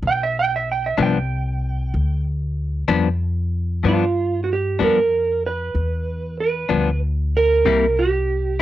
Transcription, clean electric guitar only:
0.98 G2 F3 B3 D4
2.88 G2 F3 B3 D4
3.83 G2 F3 B3 D4
4.79 G2 F3 B3 D4
6.69 G2 F3 B3 D4
7.66 C3 G3 A#3 E4

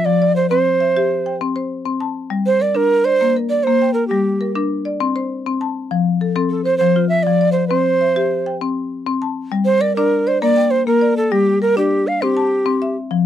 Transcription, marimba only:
Already playing: F4
0.06 F3
0.22 D5
0.51 C4
0.80 E5
0.97 G4 E5
1.26 G5
1.41 C4
1.56 C5
1.85 C4
2.00 A5
2.30 G3
2.60 A#4
2.75 D4 A#4
3.05 D5
3.21 A#3
3.36 A#4
3.67 A#3
3.82 G5
4.11 G3
4.41 A#4
4.55 D4 A#4
4.85 D5
5.00 C4
5.16 C5
5.46 C4
5.61 A5
5.91 F3
6.21 A4
6.36 C4 A4
6.66 C5
6.81 F3
6.96 F4
7.27 F3
7.41 D5
7.71 C4
8.01 E5
8.16 G4 E5
8.46 G5
8.61 C4
9.07 C4
9.22 A5
9.52 G3
9.81 A#4
9.97 D4 D5
10.27 D5
10.42 A#3 A#4
10.57 G5
10.87 A#3
11.01 D5
11.32 G3
11.62 A#4
11.77 D4 D5
12.22 C4 C5
12.37 A5
12.66 C4
12.82 E5
13.11 F3

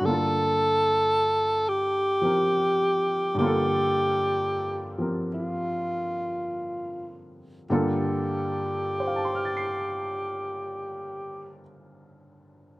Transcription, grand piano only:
0.00 G2 D3
0.06 A#3 F4
0.11 A4
2.21 F3 C4 G4 A#4
3.35 G2 D3
3.40 A#3 F4
3.46 A4
4.98 F3 C4 G4 A#4
7.70 G2 D3 A#3 F4 A4
9.00 C5
9.07 F5
9.16 A5
9.25 C6
9.35 F6
9.45 A6
9.57 C7

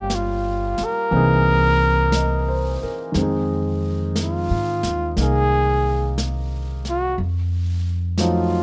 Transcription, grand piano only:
Already playing: G3 A#3 C#4 F4 G4
1.11 E3 A#3 C4
1.15 D#4 G#4
2.15 D#5
2.48 C5
2.83 A#4
3.12 D#3 G#3
3.17 C4 D#4
3.23 G#4
5.18 A#3 D#4 A#4 F5
8.18 F3 F#3 A3 D#4 C5

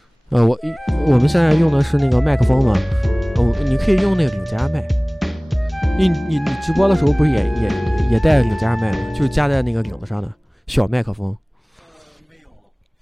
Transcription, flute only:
0.59 E5
0.77 G5
1.39 G#5
2.00 F5
2.13 E5
2.63 D5
2.76 C#5
3.37 D5
5.53 D#5
5.71 G5
6.34 G#5
6.96 F5
7.09 G5
7.39 G#5
8.18 A5

